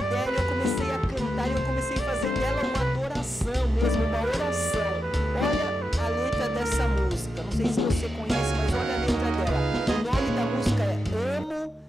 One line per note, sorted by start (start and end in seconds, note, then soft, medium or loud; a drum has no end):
0.00 0.23 G2 medium
0.00 4.70 A3 medium
0.00 1.55 B3 medium
0.00 1.56 F4 medium
0.00 1.55 G4 medium
0.00 0.25 D5 loud
0.25 0.82 B4 loud
0.25 muted upright bass stroke soft
0.37 0.77 F2 medium
0.37 kick soft
0.37 hi-hat pedal medium
0.37 ride medium
0.64 0.77 G3 medium
0.64 0.77 B3 medium
0.64 0.77 D4 medium
0.64 0.77 F4 medium
0.64 0.77 A4 medium
0.64 snare medium
0.77 1.16 E2 medium
0.77 1.06 A4 medium
0.77 kick soft
0.77 ride medium
1.03 kick medium
1.17 1.56 D2 medium
1.17 1.47 B4 medium
1.17 kick soft
1.17 hi-hat pedal medium
1.17 ride medium
1.43 2.01 C5 medium
1.43 snare soft
1.43 ride soft
1.57 1.82 C2 medium
1.57 3.14 E3 medium
1.57 3.14 C4 medium
1.57 3.14 G4 medium
1.57 kick soft
1.57 ride medium
1.83 muted upright bass stroke soft
1.96 2.21 B1 medium
1.96 2.26 D5 loud
1.96 kick soft
1.96 hi-hat pedal medium
1.96 ride medium
2.22 2.35 G3 medium
2.22 2.35 C4 medium
2.22 2.35 D4 medium
2.22 2.35 E4 medium
2.22 2.35 A4 medium
2.22 2.77 C5 loud
2.22 muted upright bass stroke soft
2.22 ride medium
2.36 2.61 A1 medium
2.36 kick soft
2.36 ride medium
2.62 muted upright bass stroke soft
2.62 snare soft
2.75 3.00 C2 medium
2.75 kick soft
2.75 hi-hat pedal medium
2.75 ride medium
2.79 2.94 B4 loud
3.03 muted upright bass stroke soft
3.15 3.54 B1 medium
3.15 6.17 B3 medium
3.15 4.74 D#4 medium
3.15 4.73 G4 medium
3.15 kick soft
3.15 snare soft
3.15 ride medium
3.41 kick medium
3.54 3.94 C2 medium
3.54 kick soft
3.54 hi-hat pedal medium
3.54 ride medium
3.81 3.94 G3 medium
3.81 3.94 B3 medium
3.81 3.94 D4 medium
3.81 3.94 D#4 medium
3.81 3.94 A4 medium
3.81 4.19 D5 loud
3.81 ride soft
3.94 4.33 D2 medium
3.94 kick soft
3.94 ride medium
4.22 4.40 B4 medium
4.33 4.73 F2 medium
4.33 kick soft
4.33 hi-hat pedal medium
4.33 ride medium
4.38 5.02 D5 loud
4.73 5.13 E2 medium
4.73 7.88 D3 medium
4.73 7.10 E4 medium
4.73 6.17 G4 medium
4.73 kick soft
4.73 ride medium
5.02 5.42 B4 medium
5.13 5.52 D2 medium
5.13 kick soft
5.13 hi-hat pedal medium
5.13 ride medium
5.40 5.52 G3 medium
5.40 5.52 B3 medium
5.40 5.52 D4 medium
5.40 5.53 E4 medium
5.40 5.52 F#4 medium
5.40 5.83 D5 loud
5.53 5.92 F#2 medium
5.53 kick soft
5.53 ride medium
5.82 5.99 B4 medium
5.92 6.31 E2 loud
5.92 kick soft
5.92 hi-hat pedal medium
5.92 ride medium
5.97 6.59 D5 loud
6.32 6.71 D2 medium
6.32 7.12 F#3 medium
6.32 7.90 A#3 medium
6.32 kick soft
6.32 ride medium
6.60 7.09 A#4 loud
6.71 7.10 C2 medium
6.71 kick soft
6.71 hi-hat pedal medium
6.71 ride medium
6.97 ride medium
7.11 7.50 A#1 medium
7.11 7.89 G#3 medium
7.11 7.90 F4 medium
7.11 kick soft
7.11 ride medium
7.37 ride medium
7.50 7.75 D2 loud
7.50 hi-hat pedal medium
7.64 snare medium
7.77 7.90 D#2 medium
7.77 7.89 F#3 medium
7.77 7.90 A#3 medium
7.77 7.89 C#4 medium
7.77 7.90 F4 medium
7.77 7.89 G#4 medium
7.77 muted upright bass stroke soft
7.77 snare medium
7.89 8.29 D#2 medium
7.89 9.46 C#3 medium
7.89 9.47 F#3 medium
7.89 9.46 G#3 medium
7.89 11.02 D#4 medium
7.89 kick medium
7.89 crash medium
8.29 8.68 C#2 loud
8.29 8.67 A#2 medium
8.29 8.67 C#3 medium
8.29 8.67 G#3 medium
8.29 8.67 F#4 medium
8.29 8.67 C#5 loud
8.29 8.67 F5 medium
8.29 8.67 G#5 loud
8.29 kick soft
8.29 snare medium
8.29 hi-hat pedal medium
8.29 ride medium
8.55 ride medium
8.68 8.83 F2 medium
8.68 9.05 A#3 loud
8.68 9.04 C#4 loud
8.68 9.05 C#4 medium
8.68 9.05 F#4 loud
8.68 9.05 A#4 medium
8.68 9.05 F#5 loud
8.68 kick soft
8.68 ride medium
8.72 9.06 F5 medium
8.83 8.96 D#2 medium
8.97 9.08 C#2 medium
9.06 9.47 D#2 loud
9.06 9.44 F#3 medium
9.06 9.44 A#3 medium
9.06 9.44 D#4 medium
9.06 9.10 D5 medium
9.06 kick soft
9.06 snare medium
9.06 hi-hat pedal medium
9.06 ride medium
9.10 9.44 C#4 medium
9.10 9.44 F#4 medium
9.10 9.44 A#4 medium
9.10 9.44 D#5 loud
9.34 ride medium
9.45 9.72 C#2 medium
9.45 11.04 D#3 medium
9.45 9.86 G#3 loud
9.45 9.87 B3 medium
9.45 9.88 F4 medium
9.45 9.49 D#5 medium
9.45 kick soft
9.45 ride medium
9.49 11.44 G#3 medium
9.49 9.88 D#4 medium
9.49 9.88 G#4 medium
9.49 11.05 B4 medium
9.49 9.89 B4 medium
9.49 9.89 F5 loud
9.73 muted upright bass stroke soft
9.73 snare soft
9.87 10.12 D#2 loud
9.87 9.99 G#3 medium
9.87 9.99 B3 medium
9.87 10.00 B3 medium
9.87 9.99 D#4 medium
9.87 10.00 F4 medium
9.87 10.00 G#4 medium
9.87 10.00 D#5 loud
9.87 kick soft
9.87 snare medium
9.87 hi-hat pedal medium
9.87 ride medium
10.13 10.88 F3 medium
10.13 10.89 G#3 medium
10.13 10.88 C#4 medium
10.13 10.89 F4 medium
10.13 10.89 G#4 medium
10.13 10.89 B4 medium
10.13 10.89 C#5 medium
10.13 muted upright bass stroke soft
10.13 kick loud
10.13 crash medium
10.27 10.65 A#2 medium
10.66 11.05 G#2 loud
10.66 kick soft
10.66 snare medium
10.66 hi-hat pedal medium
10.66 ride medium
11.05 11.44 F#2 medium
11.05 11.44 C#3 medium
11.05 11.44 D#4 medium
11.05 11.44 F#4 medium
11.05 kick soft
11.05 ride medium